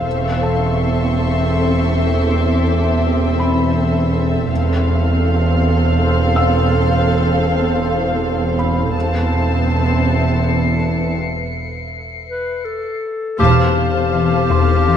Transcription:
0.05 E1 E2 C4 A4 E5 C6 C#6
0.43 A4 A5
2.53 D6
3.39 B5
4.49 E1 E2 C4 A4 C5 F5 C6 F6
6.36 F5 E6
8.59 B5
8.95 E1 E2 B3 C4 A4 B4 E5 A5 C7
9.69 C#7
12.28 B4
12.65 A4
13.39 E1 E2 C4 G4 A4 C5 F5 A5
13.77 E2
14.14 E3
14.50 E2 C6
14.88 E3

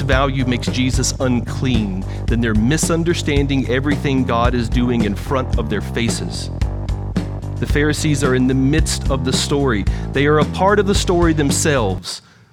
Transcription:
0.12 G1, kick, closed hi-hat
0.39 G1, closed hi-hat
0.66 G1, snare, closed hi-hat
0.93 G1, kick, closed hi-hat
1.07 closed hi-hat
1.19 G1, closed hi-hat
1.47 G1, closed hi-hat
1.74 G1, kick, snare, closed hi-hat
2.01 G1, closed hi-hat
2.15 closed hi-hat
2.28 G1, kick, closed hi-hat
2.55 G1, kick, closed hi-hat
2.82 G1, snare, closed hi-hat
3.09 G1, closed hi-hat
3.23 closed hi-hat
3.36 G1, kick, closed hi-hat
3.63 G1, closed hi-hat
3.90 B1, snare, closed hi-hat
4.17 F2, closed hi-hat
4.45 F1, kick, closed hi-hat
4.72 A1, kick, closed hi-hat
4.99 F1, snare, closed hi-hat
5.26 F1, closed hi-hat
5.53 D2, kick, closed hi-hat
5.68 snare
5.79 C2, closed hi-hat
6.06 A1, snare, closed hi-hat
6.33 F1, closed hi-hat
6.61 G1, kick, closed hi-hat
6.89 G1, kick, closed hi-hat
7.15 G1, snare, closed hi-hat
7.42 G1, closed hi-hat
7.56 closed hi-hat
7.69 G1, kick, closed hi-hat
7.97 G1, closed hi-hat
8.23 B1, snare, closed hi-hat
8.51 B1, closed hi-hat
8.78 C2, kick, closed hi-hat
9.05 E2, kick, closed hi-hat
9.33 C2, snare, closed hi-hat
9.60 C2, closed hi-hat
9.87 A1, kick, closed hi-hat
10.02 snare
10.14 G1, closed hi-hat
10.41 E2, snare, closed hi-hat
10.68 F#1, closed hi-hat
10.95 G1, kick, crash
11.22 G1, kick, closed hi-hat
11.49 G1, snare, closed hi-hat
11.76 G1, closed hi-hat
11.89 closed hi-hat

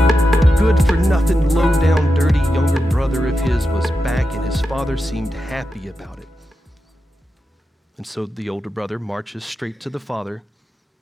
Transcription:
Already playing: B1 E3 C#4 G#4 B4 E5
0.09 cross-stick
0.18 G#1, shaker
0.33 cross-stick, shaker
0.38 C#2 E3 C#4 E4 E5, kick
0.46 B4
0.57 shaker
0.73 B4
0.80 kick, shaker
0.89 cross-stick
0.95 G#4
1.04 shaker
1.12 G#1
1.27 shaker
1.36 E5
1.50 shaker
1.55 E3 C#4
1.63 B4
1.74 shaker
1.83 E2
1.97 cross-stick
2.20 shaker
2.26 E3, kick
2.30 C#4 B4
2.44 shaker
2.68 shaker
2.76 cross-stick
2.91 kick, shaker
3.00 G#1
3.14 shaker
3.38 shaker
3.43 D#2 E4, kick
3.47 C#4 B4
3.61 shaker
3.85 cross-stick, shaker
3.94 G#1
4.08 shaker
4.13 E3 C#4, kick
4.21 B4
4.31 shaker
4.55 kick, shaker
4.64 cross-stick
4.72 E5
4.78 shaker
4.87 G#1
5.02 shaker
5.25 shaker
5.30 G#1 E3 C#4
5.38 B4
5.49 shaker
5.72 cross-stick
5.96 shaker
6.01 E3 C#4, kick
6.09 B4
6.19 shaker
6.42 shaker
6.51 cross-stick
6.66 kick, shaker
6.75 G#1
6.89 shaker
7.13 shaker
7.22 B1, kick
7.32 E3
7.36 C#4 B4, shaker
7.45 E2
7.60 cross-stick, shaker
7.83 D#2, shaker

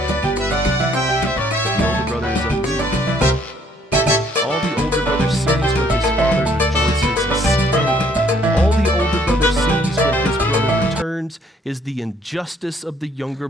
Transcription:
Already playing: D2 B4 D5
0.08 D4 D5 D6, high bongo, high conga, short guiro, maracas
0.22 G1 G3 G4 G5, high conga, low conga, short guiro, claves, maracas
0.36 B4 E5, high bongo, high conga, long guiro, maracas
0.50 D3 D4 D5 F#5, high conga, maracas
0.64 C2, high bongo, low bongo, high conga, short guiro, claves, maracas
0.79 E3 E4 E5, high conga, short guiro, maracas
0.93 C3 C4 C5 E5 G5, high bongo, high conga, long guiro, maracas
1.08 G3 G4 G5, high bongo, high conga
1.22 C5 E5, high bongo, high conga, short guiro, claves, maracas
1.36 A1 C#4 A#4 C#5 D5 C#6, high bongo, high conga, short guiro, maracas
1.50 C#5 E5, high bongo, high conga, long guiro, claves, maracas
1.65 G3 G4 G5, high conga, maracas
1.78 D2 E3 E4 A4 C#5 E5, high bongo, low bongo, high conga, short guiro, maracas
1.93 A3 A4 A5, high bongo, high conga, short guiro, maracas
2.07 high bongo, high conga, long guiro, claves, maracas
2.22 F#3 F#4 G4 B4 F#5, high conga
2.35 D4 D5 D6, high bongo, high conga, short guiro, maracas
2.49 G1 G3 G4 G5, high conga, low conga, short guiro, claves, maracas
2.63 G4 C#5, high bongo, high conga, long guiro, maracas
2.79 D3 D4 B4 D5, high conga, maracas
2.92 C2, high bongo, low bongo, high conga, short guiro, claves, maracas
3.06 E3 E4 E5, high conga, short guiro, maracas
3.20 C2 G4 A#4 C5 E5, low bongo, low conga, long guiro, claves, maracas
3.92 A1 E4 G4 A4 C#5 E5, low bongo, low conga, long guiro, claves, maracas
4.06 A1 E4 G4 A4 C#5 E5, low bongo, low conga, claves, maracas
4.34 A4 D5, cowbell, high conga, long guiro, claves, maracas
4.49 D4 F#4 A4 D5 D6, high conga, maracas
4.63 cowbell, high conga, short guiro, maracas
4.77 G1 B3 B4 B5, cowbell, high conga, low conga, short guiro, claves, maracas
4.92 G4 B4, cowbell, high conga, maracas
5.06 D3 D4 G4 B4 D5, high conga, maracas
5.19 C2 G3 G4 G5, cowbell, high conga, short guiro, claves, maracas
5.33 high conga, short guiro, maracas
5.46 E3 E4 A#4 D5 E5, cowbell, high conga, long guiro, maracas
5.62 G3 G4 A4 C5 G5, high conga, maracas
5.76 G4 A#4, cowbell, high conga, short guiro, claves, maracas
5.89 A1 E4 A4 E5 E6, high conga, short guiro, maracas
6.03 A3 A4 A5, cowbell, high conga, long guiro, claves, maracas
6.18 E3 E4 E5, high conga, maracas
6.31 D2, cowbell, high conga, short guiro, maracas
6.45 A3 A4 A5, high conga, short guiro, maracas
6.60 A4 D5, cowbell, high conga, claves, maracas
6.74 D4 F#4 A4 D5 D6, high conga, maracas
6.88 cowbell, high conga, short guiro, maracas
7.02 G1 B3 B4 B5, cowbell, high conga, low conga, short guiro, claves, maracas
7.16 G4 B4, cowbell, high conga, long guiro, maracas
7.30 D3 D4 G4 B4 D5, high conga, maracas
7.44 C2 G3 G4 B4 D5 G5, cowbell, high conga, short guiro, claves, maracas
7.58 high conga, short guiro, maracas
7.72 E3 E4 C5 E5, cowbell, high conga, maracas
7.86 G3 G4 G5, high conga, maracas
8.00 cowbell, high conga, short guiro, claves, maracas
8.15 A1 E4 E5 E6, high conga, short guiro, maracas
8.28 A3 A4 A5, cowbell, high conga, long guiro, claves, maracas
8.43 E3 E4 E5, high conga, maracas
8.56 D2, cowbell, high conga, short guiro, maracas
8.71 A3 A4 A5, short guiro, maracas
8.85 A4 D5, cowbell, high conga, long guiro, claves, maracas
8.99 D4 F#4 A4 D5 D6, high conga, maracas
9.13 cowbell, high conga, short guiro, maracas
9.27 G1 B3 B4 B5, cowbell, high conga, low conga, short guiro, claves, maracas
9.41 G4 B4, cowbell, high conga, low conga, maracas
9.56 D3 D4 G4 B4 D5, high conga, maracas
9.69 C2 G3 G4 G5, cowbell, high conga, short guiro, claves, maracas
9.84 high conga, short guiro, maracas
9.97 E3 E4 A#4 D5 E5, cowbell, high conga, long guiro, maracas
10.12 G3 G4 A4 C5 G5, high conga, maracas
10.25 G4 A#4, cowbell, high conga, short guiro, claves, maracas
10.39 A1 E4 A4 E5 E6, short guiro, maracas
10.53 A3 A4 A5, cowbell, high conga, long guiro, claves, maracas
10.68 E3 E4 E5, high conga, maracas
10.82 D2, cowbell, high conga, short guiro, maracas
10.96 A3 A4 A5, short guiro, maracas

